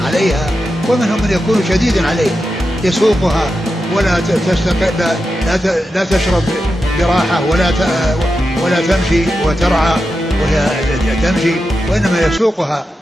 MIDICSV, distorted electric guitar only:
0, 0, Header, 1, 3, 480
1, 0, Start_track
1, 0, Key_signature, 0, "minor"
1, 0, Tempo, 352113
1, 658, Time_signature, 4, 2, 24, 8
1, 8819, Tempo, 348837
1, 16949, End_track
2, 0, Start_track
2, 0, Title_t, "Distorted electric guitar"
2, 0, Program_c, 0, 30
2, 0, Note_on_c, 0, 45, 67
2, 0, Note_on_c, 0, 52, 70
2, 156, Note_off_c, 0, 45, 0
2, 157, Note_off_c, 0, 52, 0
2, 173, Note_on_c, 0, 41, 87
2, 187, Note_on_c, 0, 48, 82
2, 194, Note_on_c, 0, 53, 90
2, 397, Note_off_c, 0, 41, 0
2, 402, Note_off_c, 0, 48, 0
2, 412, Note_off_c, 0, 53, 0
2, 413, Note_on_c, 0, 41, 64
2, 418, Note_on_c, 0, 48, 79
2, 632, Note_off_c, 0, 41, 0
2, 634, Note_off_c, 0, 48, 0
2, 646, Note_on_c, 0, 45, 80
2, 662, Note_on_c, 0, 52, 90
2, 669, Note_on_c, 0, 57, 97
2, 867, Note_off_c, 0, 45, 0
2, 878, Note_off_c, 0, 52, 0
2, 884, Note_on_c, 0, 45, 63
2, 890, Note_off_c, 0, 57, 0
2, 894, Note_on_c, 0, 52, 81
2, 1107, Note_off_c, 0, 45, 0
2, 1113, Note_off_c, 0, 52, 0
2, 1151, Note_on_c, 0, 45, 77
2, 1156, Note_on_c, 0, 52, 83
2, 1361, Note_off_c, 0, 45, 0
2, 1364, Note_off_c, 0, 52, 0
2, 1378, Note_on_c, 0, 45, 84
2, 1385, Note_on_c, 0, 52, 96
2, 1397, Note_on_c, 0, 57, 105
2, 1589, Note_off_c, 0, 45, 0
2, 1592, Note_off_c, 0, 52, 0
2, 1605, Note_on_c, 0, 45, 71
2, 1608, Note_on_c, 0, 52, 90
2, 1614, Note_off_c, 0, 57, 0
2, 1828, Note_off_c, 0, 45, 0
2, 1830, Note_off_c, 0, 52, 0
2, 1843, Note_on_c, 0, 45, 64
2, 1854, Note_on_c, 0, 52, 84
2, 2067, Note_off_c, 0, 45, 0
2, 2073, Note_off_c, 0, 52, 0
2, 2094, Note_on_c, 0, 45, 71
2, 2102, Note_on_c, 0, 52, 80
2, 2313, Note_off_c, 0, 45, 0
2, 2317, Note_off_c, 0, 52, 0
2, 2340, Note_on_c, 0, 45, 67
2, 2353, Note_on_c, 0, 52, 77
2, 2542, Note_off_c, 0, 45, 0
2, 2558, Note_off_c, 0, 52, 0
2, 2558, Note_on_c, 0, 45, 86
2, 2574, Note_on_c, 0, 52, 86
2, 2580, Note_on_c, 0, 57, 101
2, 2795, Note_off_c, 0, 45, 0
2, 2803, Note_off_c, 0, 52, 0
2, 2806, Note_off_c, 0, 57, 0
2, 2814, Note_on_c, 0, 45, 68
2, 2826, Note_on_c, 0, 52, 70
2, 3033, Note_off_c, 0, 45, 0
2, 3039, Note_off_c, 0, 52, 0
2, 3069, Note_on_c, 0, 52, 90
2, 3075, Note_on_c, 0, 45, 72
2, 3271, Note_off_c, 0, 45, 0
2, 3281, Note_off_c, 0, 52, 0
2, 3287, Note_on_c, 0, 45, 85
2, 3297, Note_on_c, 0, 52, 95
2, 3313, Note_on_c, 0, 57, 99
2, 3520, Note_off_c, 0, 45, 0
2, 3522, Note_on_c, 0, 40, 88
2, 3525, Note_off_c, 0, 52, 0
2, 3533, Note_off_c, 0, 57, 0
2, 3537, Note_on_c, 0, 47, 88
2, 3543, Note_on_c, 0, 52, 97
2, 3750, Note_off_c, 0, 40, 0
2, 3754, Note_off_c, 0, 47, 0
2, 3767, Note_on_c, 0, 40, 68
2, 3768, Note_off_c, 0, 52, 0
2, 3770, Note_on_c, 0, 47, 71
2, 3990, Note_off_c, 0, 40, 0
2, 3992, Note_off_c, 0, 47, 0
2, 4008, Note_on_c, 0, 41, 92
2, 4017, Note_on_c, 0, 48, 88
2, 4029, Note_on_c, 0, 53, 103
2, 4231, Note_off_c, 0, 41, 0
2, 4237, Note_off_c, 0, 48, 0
2, 4247, Note_on_c, 0, 41, 73
2, 4251, Note_off_c, 0, 53, 0
2, 4253, Note_on_c, 0, 48, 78
2, 4471, Note_off_c, 0, 41, 0
2, 4474, Note_off_c, 0, 48, 0
2, 4489, Note_on_c, 0, 45, 94
2, 4498, Note_on_c, 0, 52, 89
2, 4511, Note_on_c, 0, 57, 99
2, 4707, Note_off_c, 0, 45, 0
2, 4709, Note_off_c, 0, 52, 0
2, 4723, Note_on_c, 0, 45, 66
2, 4725, Note_on_c, 0, 52, 75
2, 4733, Note_off_c, 0, 57, 0
2, 4944, Note_off_c, 0, 45, 0
2, 4950, Note_off_c, 0, 52, 0
2, 4960, Note_on_c, 0, 45, 72
2, 4965, Note_on_c, 0, 52, 84
2, 5188, Note_off_c, 0, 45, 0
2, 5191, Note_off_c, 0, 52, 0
2, 5208, Note_on_c, 0, 45, 93
2, 5221, Note_on_c, 0, 52, 98
2, 5237, Note_on_c, 0, 57, 106
2, 5442, Note_off_c, 0, 45, 0
2, 5442, Note_off_c, 0, 52, 0
2, 5456, Note_off_c, 0, 57, 0
2, 5456, Note_on_c, 0, 45, 83
2, 5459, Note_on_c, 0, 52, 95
2, 5669, Note_off_c, 0, 45, 0
2, 5670, Note_off_c, 0, 52, 0
2, 5686, Note_on_c, 0, 45, 64
2, 5686, Note_on_c, 0, 52, 76
2, 5911, Note_off_c, 0, 45, 0
2, 5912, Note_off_c, 0, 52, 0
2, 5937, Note_on_c, 0, 45, 70
2, 5953, Note_on_c, 0, 52, 75
2, 6157, Note_off_c, 0, 45, 0
2, 6165, Note_off_c, 0, 52, 0
2, 6181, Note_on_c, 0, 45, 70
2, 6182, Note_on_c, 0, 52, 79
2, 6388, Note_off_c, 0, 45, 0
2, 6399, Note_off_c, 0, 52, 0
2, 6404, Note_on_c, 0, 45, 87
2, 6418, Note_on_c, 0, 52, 85
2, 6423, Note_on_c, 0, 57, 92
2, 6618, Note_off_c, 0, 45, 0
2, 6634, Note_off_c, 0, 52, 0
2, 6634, Note_on_c, 0, 45, 64
2, 6649, Note_off_c, 0, 57, 0
2, 6651, Note_on_c, 0, 52, 76
2, 6865, Note_off_c, 0, 45, 0
2, 6874, Note_off_c, 0, 52, 0
2, 6895, Note_on_c, 0, 45, 86
2, 6907, Note_on_c, 0, 52, 82
2, 7116, Note_off_c, 0, 45, 0
2, 7121, Note_off_c, 0, 52, 0
2, 7141, Note_on_c, 0, 45, 90
2, 7151, Note_on_c, 0, 52, 97
2, 7161, Note_on_c, 0, 57, 97
2, 7368, Note_off_c, 0, 45, 0
2, 7373, Note_off_c, 0, 52, 0
2, 7378, Note_off_c, 0, 57, 0
2, 8330, Note_on_c, 0, 45, 90
2, 8345, Note_on_c, 0, 57, 96
2, 8568, Note_off_c, 0, 45, 0
2, 8575, Note_off_c, 0, 57, 0
2, 8587, Note_on_c, 0, 45, 72
2, 8775, Note_off_c, 0, 45, 0
2, 8816, Note_on_c, 0, 55, 101
2, 8827, Note_on_c, 0, 67, 116
2, 9052, Note_off_c, 0, 55, 0
2, 9057, Note_off_c, 0, 67, 0
2, 9310, Note_on_c, 0, 50, 93
2, 9326, Note_on_c, 0, 62, 104
2, 9539, Note_off_c, 0, 50, 0
2, 9547, Note_off_c, 0, 62, 0
2, 9554, Note_on_c, 0, 45, 87
2, 9569, Note_on_c, 0, 57, 95
2, 10017, Note_off_c, 0, 45, 0
2, 10023, Note_on_c, 0, 52, 92
2, 10030, Note_off_c, 0, 57, 0
2, 10047, Note_on_c, 0, 64, 106
2, 10256, Note_off_c, 0, 52, 0
2, 10269, Note_off_c, 0, 64, 0
2, 10269, Note_on_c, 0, 45, 98
2, 10281, Note_on_c, 0, 57, 107
2, 10721, Note_off_c, 0, 45, 0
2, 10727, Note_on_c, 0, 48, 100
2, 10741, Note_off_c, 0, 57, 0
2, 10746, Note_on_c, 0, 60, 110
2, 10969, Note_off_c, 0, 48, 0
2, 10979, Note_off_c, 0, 60, 0
2, 10989, Note_on_c, 0, 45, 77
2, 11179, Note_off_c, 0, 45, 0
2, 11202, Note_on_c, 0, 53, 94
2, 11224, Note_on_c, 0, 65, 110
2, 11435, Note_off_c, 0, 53, 0
2, 11441, Note_on_c, 0, 48, 89
2, 11447, Note_off_c, 0, 65, 0
2, 11452, Note_on_c, 0, 60, 101
2, 11923, Note_off_c, 0, 48, 0
2, 11928, Note_on_c, 0, 52, 98
2, 11932, Note_off_c, 0, 60, 0
2, 11946, Note_on_c, 0, 64, 107
2, 12158, Note_off_c, 0, 52, 0
2, 12164, Note_on_c, 0, 45, 102
2, 12178, Note_off_c, 0, 64, 0
2, 12186, Note_on_c, 0, 57, 109
2, 12390, Note_off_c, 0, 45, 0
2, 12406, Note_on_c, 0, 45, 76
2, 12418, Note_off_c, 0, 57, 0
2, 12607, Note_off_c, 0, 45, 0
2, 12654, Note_on_c, 0, 55, 99
2, 12666, Note_on_c, 0, 67, 109
2, 12892, Note_off_c, 0, 55, 0
2, 12898, Note_off_c, 0, 67, 0
2, 13119, Note_on_c, 0, 50, 102
2, 13136, Note_on_c, 0, 62, 109
2, 13359, Note_off_c, 0, 50, 0
2, 13364, Note_on_c, 0, 45, 98
2, 13373, Note_off_c, 0, 62, 0
2, 13387, Note_on_c, 0, 57, 107
2, 13828, Note_off_c, 0, 45, 0
2, 13834, Note_on_c, 0, 52, 96
2, 13846, Note_off_c, 0, 57, 0
2, 13852, Note_on_c, 0, 64, 108
2, 14081, Note_off_c, 0, 52, 0
2, 14090, Note_off_c, 0, 64, 0
2, 14093, Note_on_c, 0, 43, 96
2, 14109, Note_on_c, 0, 55, 110
2, 14570, Note_off_c, 0, 43, 0
2, 14577, Note_on_c, 0, 48, 89
2, 14578, Note_off_c, 0, 55, 0
2, 14599, Note_on_c, 0, 60, 112
2, 15042, Note_off_c, 0, 48, 0
2, 15048, Note_on_c, 0, 45, 102
2, 15055, Note_off_c, 0, 60, 0
2, 15060, Note_on_c, 0, 57, 113
2, 15518, Note_off_c, 0, 45, 0
2, 15524, Note_on_c, 0, 52, 98
2, 15533, Note_off_c, 0, 57, 0
2, 15541, Note_on_c, 0, 64, 98
2, 15764, Note_off_c, 0, 52, 0
2, 15769, Note_on_c, 0, 53, 91
2, 15773, Note_off_c, 0, 64, 0
2, 15793, Note_on_c, 0, 65, 102
2, 16007, Note_off_c, 0, 53, 0
2, 16014, Note_on_c, 0, 45, 96
2, 16019, Note_off_c, 0, 65, 0
2, 16028, Note_on_c, 0, 57, 107
2, 16240, Note_off_c, 0, 45, 0
2, 16257, Note_off_c, 0, 57, 0
2, 16257, Note_on_c, 0, 45, 73
2, 16450, Note_off_c, 0, 45, 0
2, 16496, Note_on_c, 0, 55, 97
2, 16513, Note_on_c, 0, 67, 105
2, 16730, Note_off_c, 0, 55, 0
2, 16739, Note_off_c, 0, 67, 0
2, 16949, End_track
3, 0, Start_track
3, 0, Title_t, "Muted distorted electric guitar strokes"
3, 9072, Note_on_c, 9, 29, 62
3, 9209, Note_off_c, 9, 29, 0
3, 12884, Note_on_c, 9, 29, 61
3, 13022, Note_off_c, 9, 29, 0
3, 16754, Note_on_c, 9, 29, 61
3, 16891, Note_off_c, 9, 29, 0
3, 16949, End_track
0, 0, End_of_file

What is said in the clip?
عليها ومنهم من يكون شديدا عليها. يسوقها ولا تستق لا لا, لا تشرب براحة ولا ولا تمشي وترعى وهي تمشي وإنما يسوقها